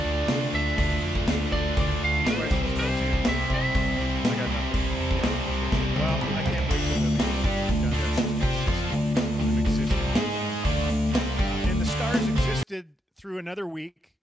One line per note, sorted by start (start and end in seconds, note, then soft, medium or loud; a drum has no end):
0.00 0.21 D2 medium
0.00 0.25 D3 medium
0.00 0.76 D3 medium
0.00 0.28 D3 medium
0.00 0.27 A3 medium
0.00 0.77 A3 medium
0.00 0.27 D4 medium
0.00 0.78 D4 medium
0.00 2.46 F4 medium
0.00 0.50 D5 loud
0.00 2.46 D5 medium
0.00 2.46 A5 medium
0.05 0.29 A3 medium
0.05 0.29 D4 medium
0.05 0.30 F4 medium
0.28 0.45 C3 medium
0.28 0.52 D3 medium
0.28 0.53 A3 medium
0.28 0.53 D4 loud
0.28 0.55 F4 loud
0.28 snare loud
0.28 open hi-hat medium
0.53 0.70 D2 medium
0.53 0.78 D3 medium
0.53 0.78 A3 medium
0.53 0.79 D4 medium
0.53 0.79 F4 loud
0.53 1.49 E5 loud
0.75 0.95 D2 medium
0.75 1.50 D3 medium
0.75 1.02 A3 medium
0.75 kick loud
0.75 open hi-hat medium
0.80 1.02 D3 loud
0.80 1.03 D4 medium
0.80 1.03 F4 loud
1.02 1.19 F2 medium
1.02 1.26 D3 medium
1.02 1.27 A3 medium
1.02 1.28 D4 medium
1.02 1.28 F4 medium
1.15 kick medium
1.26 1.44 D2 medium
1.26 1.51 D3 medium
1.26 1.52 A3 medium
1.26 1.52 D4 loud
1.26 1.53 F4 loud
1.26 snare loud
1.26 open hi-hat medium
1.52 1.70 D2 loud
1.52 1.76 D3 medium
1.52 1.76 A3 loud
1.52 1.77 D4 loud
1.52 1.78 F4 loud
1.52 1.78 D5 loud
1.52 kick medium
1.77 1.94 D2 medium
1.77 2.01 D3 medium
1.77 2.02 A3 loud
1.77 2.02 D4 loud
1.77 2.03 F4 loud
1.77 2.02 D5 medium
1.77 kick loud
1.77 open hi-hat medium
2.01 2.18 D2 medium
2.01 2.25 D3 medium
2.01 2.25 A3 medium
2.01 2.26 D4 medium
2.01 2.26 F4 medium
2.01 2.29 F5 loud
2.25 2.43 A1 medium
2.25 2.50 D3 medium
2.25 2.50 A3 loud
2.25 2.50 D4 loud
2.25 2.50 F4 medium
2.25 2.78 C5 medium
2.25 snare loud
2.25 open hi-hat medium
2.51 2.68 C2 medium
2.51 2.74 C3 loud
2.51 2.74 E3 medium
2.51 2.75 G3 loud
2.51 2.76 C4 loud
2.51 6.67 E4 medium
2.51 2.76 E4 loud
2.51 6.67 C5 medium
2.51 4.48 G5 medium
2.51 kick loud
2.74 2.92 C2 loud
2.74 2.99 C3 loud
2.74 3.00 E3 medium
2.74 3.00 G3 loud
2.74 3.01 C4 loud
2.74 3.01 E4 loud
2.74 open hi-hat medium
2.79 3.28 C5 loud
3.00 3.17 C2 medium
3.00 3.25 C3 medium
3.00 3.26 E3 medium
3.00 3.26 G3 medium
3.00 3.27 C4 loud
3.00 3.27 E4 medium
3.13 kick medium
3.25 3.42 C2 loud
3.25 3.50 C3 medium
3.25 3.50 E3 medium
3.25 3.51 G3 loud
3.25 3.51 C4 medium
3.25 3.51 E4 medium
3.25 3.52 E5 loud
3.25 snare loud
3.25 open hi-hat medium
3.50 3.74 C3 loud
3.50 3.67 C3 medium
3.50 3.74 E3 medium
3.50 3.74 G3 loud
3.50 3.75 C4 loud
3.50 3.75 E4 loud
3.50 kick medium
3.54 5.23 E5 medium
3.75 3.92 C2 loud
3.75 3.99 C3 medium
3.75 3.99 E3 medium
3.75 4.00 G3 loud
3.75 4.00 C4 loud
3.75 4.01 E4 loud
3.75 kick loud
3.75 open hi-hat medium
3.97 4.16 C2 medium
3.97 4.23 C3 medium
3.97 4.23 E3 medium
3.97 4.24 G3 medium
3.97 4.46 C4 medium
4.01 4.25 C4 medium
4.01 4.25 E4 loud
4.23 4.40 A#2 medium
4.23 4.48 C3 medium
4.23 4.48 E3 medium
4.23 4.49 G3 loud
4.23 4.50 C4 medium
4.23 4.50 E4 medium
4.23 snare loud
4.23 open hi-hat medium
4.46 4.64 C2 medium
4.46 4.73 C3 medium
4.46 4.74 E3 loud
4.46 4.74 G3 medium
4.51 4.74 C4 medium
4.51 4.75 E4 medium
4.51 6.70 A5 medium
4.74 4.90 C2 loud
4.74 4.99 C3 loud
4.74 4.99 E3 loud
4.74 4.99 G3 loud
4.74 5.00 C4 loud
4.74 5.00 E4 loud
4.74 kick loud
4.74 open hi-hat medium
4.98 5.15 E2 medium
4.98 5.22 C3 medium
4.98 5.23 E3 medium
4.98 5.24 G3 medium
4.98 5.23 C4 medium
4.98 5.24 E4 loud
5.11 kick medium
5.22 5.39 C2 medium
5.22 5.46 C3 medium
5.22 5.47 E3 loud
5.22 5.47 G3 loud
5.22 5.48 C4 loud
5.22 5.48 E4 medium
5.22 6.19 D5 medium
5.22 snare loud
5.22 open hi-hat medium
5.47 5.64 C2 medium
5.47 5.70 C3 medium
5.47 5.71 E3 medium
5.47 5.72 G3 loud
5.47 5.73 C4 loud
5.47 5.73 E4 loud
5.72 5.89 C2 loud
5.72 5.95 C3 loud
5.72 5.96 E3 loud
5.72 5.96 G3 loud
5.72 5.97 C4 loud
5.72 5.98 E4 loud
5.72 kick loud
5.72 snare medium
5.94 6.14 C2 medium
5.94 6.19 C3 medium
5.94 6.21 E3 medium
5.94 6.21 G3 medium
5.94 6.43 C4 medium
5.94 high tom medium
5.98 6.21 C4 medium
5.98 6.22 E4 medium
6.09 high tom medium
6.21 6.38 G1 medium
6.21 6.44 C3 medium
6.21 6.45 E3 loud
6.21 6.45 G3 loud
6.21 6.46 C4 medium
6.21 6.46 E4 loud
6.21 mid tom medium
6.45 6.63 C2 medium
6.45 6.69 C3 medium
6.45 6.68 E3 medium
6.45 6.69 G3 medium
6.45 6.70 C4 medium
6.45 6.70 E4 medium
6.45 floor tom loud
6.58 floor tom medium
6.69 6.93 D2 loud
6.69 6.94 D3 loud
6.69 6.93 A3 loud
6.69 6.94 D4 loud
6.69 10.13 F4 medium
6.69 10.13 D5 medium
6.69 kick loud
6.69 crash loud
6.74 10.14 A5 medium
6.94 7.17 D2 medium
6.94 7.15 D3 medium
6.94 7.14 A3 medium
6.94 open hi-hat medium
7.19 7.42 C2 loud
7.19 7.43 C3 medium
7.19 7.42 G3 loud
7.19 7.43 C4 loud
7.19 snare loud
7.19 open hi-hat medium
7.43 7.67 G2 loud
7.43 7.68 G3 medium
7.43 7.68 D4 medium
7.43 7.68 G4 loud
7.43 kick loud
7.43 open hi-hat medium
7.68 7.92 D2 medium
7.68 7.88 D3 medium
7.68 7.88 A3 medium
7.68 kick medium
7.68 open hi-hat medium
7.91 8.16 D2 medium
7.91 8.16 D3 medium
7.91 8.17 A3 medium
7.91 8.17 D4 loud
7.91 open hi-hat medium
8.17 8.41 D2 medium
8.17 8.38 D3 medium
8.17 8.38 A3 medium
8.17 snare loud
8.17 open hi-hat medium
8.40 8.66 C3 medium
8.40 8.65 C4 medium
8.40 8.66 G4 loud
8.40 8.66 C5 loud
8.40 kick loud
8.40 open hi-hat medium
8.66 8.91 F2 loud
8.66 8.90 F3 loud
8.66 8.91 C4 loud
8.66 8.91 F4 medium
8.66 kick loud
8.66 open hi-hat medium
8.91 9.15 D2 medium
8.91 9.11 D3 medium
8.91 9.11 A3 medium
8.91 open hi-hat medium
9.16 9.40 D2 medium
9.16 9.36 D3 medium
9.16 9.36 A3 medium
9.16 snare loud
9.16 open hi-hat medium
9.40 9.64 D2 medium
9.40 9.60 D3 medium
9.40 9.61 A3 medium
9.40 open hi-hat medium
9.65 9.89 D2 medium
9.65 9.85 D3 medium
9.65 9.85 A3 medium
9.65 kick loud
9.65 open hi-hat medium
9.89 10.14 C2 medium
9.89 10.14 C3 medium
9.89 10.14 G3 medium
9.89 10.14 C4 medium
9.89 kick loud
9.89 open hi-hat medium
10.14 10.61 G#2 medium
10.14 10.64 G#3 medium
10.14 10.64 D#4 medium
10.14 10.64 G#4 medium
10.14 10.64 G#4 loud
10.14 10.64 D#5 medium
10.14 10.64 D#6 medium
10.14 snare loud
10.14 open hi-hat medium
10.40 open hi-hat medium
10.63 10.88 D2 loud
10.63 10.87 D3 loud
10.63 10.88 A3 loud
10.63 10.89 D4 loud
10.63 12.63 A4 medium
10.63 12.63 F5 medium
10.63 12.59 D6 medium
10.63 kick loud
10.63 open hi-hat medium
10.89 11.13 D2 medium
10.89 11.09 D3 medium
10.89 11.09 A3 medium
10.89 open hi-hat medium
11.13 11.38 C2 loud
11.13 11.38 C3 loud
11.13 11.36 G3 loud
11.13 11.37 C4 loud
11.13 snare loud
11.13 open hi-hat medium
11.37 11.62 G2 loud
11.37 11.62 G3 medium
11.37 11.62 D4 loud
11.37 11.62 G4 loud
11.37 kick loud
11.37 open hi-hat medium
11.63 11.87 D2 medium
11.63 11.83 D3 medium
11.63 11.84 A3 medium
11.63 kick loud
11.63 open hi-hat loud
11.86 12.11 D2 loud
11.86 12.11 D3 loud
11.86 12.11 A3 medium
11.86 12.12 D4 loud
11.86 open hi-hat medium
12.12 12.36 D2 medium
12.12 12.32 D3 medium
12.12 12.33 A3 medium
12.12 snare loud
12.12 open hi-hat medium
12.36 12.61 C3 medium
12.36 12.60 C4 loud
12.36 12.62 G4 medium
12.36 12.62 C5 medium
12.36 kick loud
12.36 open hi-hat medium